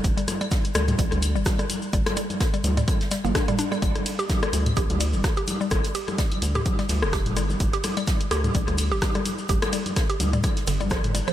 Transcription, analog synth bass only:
X:1
M:4/4
L:1/16
Q:"Swing 16ths" 1/4=127
K:Gm
V:1 name="Analog synth bass" clef=bass
G,,, z4 z D,, z B,,, D,,2 G,,, z4 | G,,, z4 z D,, z4 G,,, z4 | G,,, z4 z D,, z B,,, D,,2 G,,, z4 | G,,, z4 z D,, z3 D,, F,,,3 G,,, z |
G,,, z4 z D,, z B,,, D,,2 G,,, z4 | G,,, z4 z D,, z3 G,,,4- G,,, z |]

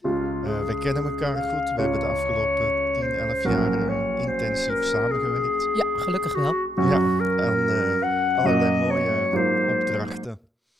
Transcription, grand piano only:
X:1
M:4/4
L:1/8
Q:1/4=72
K:Db
V:1 name="Grand piano"
[D,,A,DF]4 [D,,A,DF]4 | [B,,,G,DG]8 | [G,,G,DG]4 [G,,G,B,G]2 [A,,G,B,F]2 |]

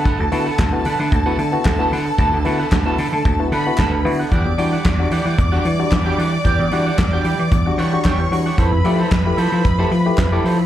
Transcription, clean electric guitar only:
X:1
M:4/4
L:1/16
Q:1/4=113
K:Edor
V:1 name="Clean electric guitar"
[ABf] z [ABa] [ABf] z2 [ABf] [ABf] z [ABf] z3 [ABa] [ABf] z | [ABa] z [ABf] [ABf] z [ABa] [ABa] z3 [ABf] z [ABa] z2 [ABf] | [Gdf] z [Gdg] [Gdf] z2 [Gdf] [Gdf] z [Gdf] z3 [Gdg] [Gdf] z | [Gdg] z [Gdf] [Gdf] z [Gdg] [Gdg] z3 [Gdf] z [Gdg] z2 [Gdf] |
[EA=c] z [EAd] [EAc] z2 [EAc] [EAc] z [EAc] z3 [EAd] [EAc] z |]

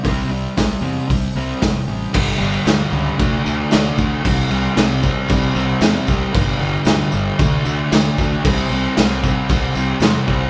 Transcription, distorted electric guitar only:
X:1
M:4/4
L:1/8
Q:1/4=114
K:Clyd
V:1 name="Distorted electric guitar" clef=bass
[C,G,C] [C,G,] [C,G,] [C,G,C] [C,G,] [C,G,C] [C,G,] [C,G,] | [G,,D,G,] [G,,D,G,] [G,,D,G,] [G,,D,G,] [D,A,D] [D,A,D] [D,A,D] [D,A,D] | [C,G,C] [C,G,C] [C,G,C] [C,G,C] [C,G,C] [C,G,C] [C,G,C] [C,G,C] | [G,,D,G,] [G,,D,G,] [G,,D,G,] [G,,D,G,] [D,A,D] [D,A,D] [D,A,D] [D,A,D] |
[C,G,C] [C,G,C] [C,G,C] [C,G,C] [C,G,C] [C,G,C] [C,G,C] [C,G,C] |]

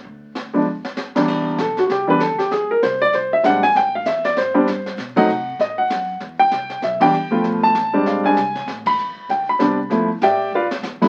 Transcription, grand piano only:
X:1
M:4/4
L:1/8
Q:"Swing" 1/4=195
K:G
V:1 name="Grand piano"
z8 | [K:C] z2 A ^F [FG] B A G | ^G _B ^B d B e ^f ^g | g f e d c4 |
z ^f3 ^d f3 | z g3 e g3 | z a3 f _a3 | z b3 g b3 |
z2 [Gdeg]2 [FBdf] z3 |]
V:2 name="Grand piano"
z3 [=F,_A,B,D] z3 [C,,E,G,B,D]- | [K:C] [C,,E,G,B,D]2 z3 [E,G,B,D] z2 | z6 [G,^G,^B,D] z | z4 z [G,B,CD] z2 |
z [^F,A,C^D] z6 | z4 z [E,G,B,D] z [F,A,B,F]- | [F,A,B,F]2 z [G,_A,CD]2 [G,A,CD] z2 | z6 [G,B,CD] z |
[F,A,B,E] z6 [G,,^F,A,B,E] |]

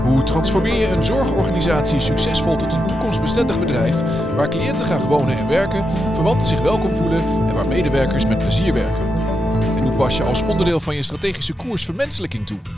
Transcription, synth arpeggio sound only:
X:1
M:4/4
L:1/16
Q:1/4=112
K:Am
V:1 name="Synth arpeggio sound" clef=bass
A,, z A,, G, E, G, z A,, A, C A,, z G, A, E, A,, | A,, z A,, G, E, G, z A,, A, C E D, E, E, E, A, | A,, z A,, G, E, G, z A,, A, C A,, z G, A, E, A,, | A,, z A,, G, E, G, z A,, A, C A,, z G, A, E, A,, |
A,, z A,, G, E, G, z A,, A, C A,, z G, A, E, A,, |]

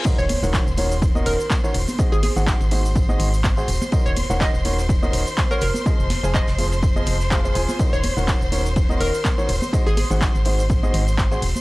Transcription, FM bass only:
X:1
M:4/4
L:1/16
Q:"Swing 16ths" 1/4=124
K:Ebdor
V:1 name="FM bass" clef=bass
z E,,, z E,,, z E,,,4- E,,, E,,, z3 E,,, z | z A,,, z A,,, z A,,,4- A,,, A,,,4 E,,, z | z E,,, z E,,, z E,,,4- E,,, E,,, z3 F,,, z | z F,,, z F,,, z F,,,4- F,,, F,,,4 E,,, z |
z E,,, z E,,, z E,,,4- E,,, E,,, z3 E,,, z | z A,,, z A,,, z A,,,4- A,,, A,,,4 E,,, z |]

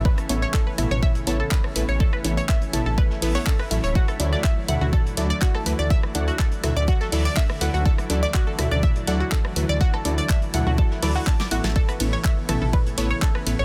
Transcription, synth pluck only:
X:1
M:4/4
L:1/16
Q:1/4=123
K:Dlyd
V:1 name="Synth pluck"
z2 [B,EAc]4 [B,EAe]4 [B,EAc] z3 [B,EAB] z | z2 [B,EAc]4 [B,EAe]4 [B,EAB] [B,EAf]3 [F,EAe]2- | [F,EAe]2 [F,EAd]4 [F,EAe]4 [F,EAd] z3 [F,EAB] z | z2 [F,EAd]4 [F,EAe]4 [F,EAd] z3 [F,EAB] z |
z2 [F,EAd]4 [F,EAe]4 [F,EAd] z3 [F,EAB] z | z2 [F,EAd]4 [F,EAe]4 [F,EAB] [F,EAf]3 [B,EAe]2- | [B,EAe]2 [B,EAc]4 [B,EAe]4 [B,EAc] z3 [B,EAB] z |]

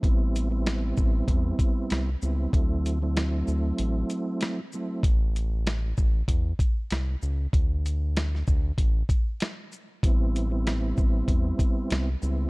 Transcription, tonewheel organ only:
X:1
M:4/4
L:1/16
Q:"Swing 16ths" 1/4=96
K:Ador
V:1 name="Tonewheel organ"
[G,B,CE]3 [G,B,CE]8- [G,B,CE]2 z [G,B,CE]2 | [F,A,CE]3 [F,A,CE]8- [F,A,CE]2 z [F,A,CE]2 | z16 | z16 |
[G,B,CE]3 [G,B,CE]8- [G,B,CE]2 z [G,B,CE]2 |]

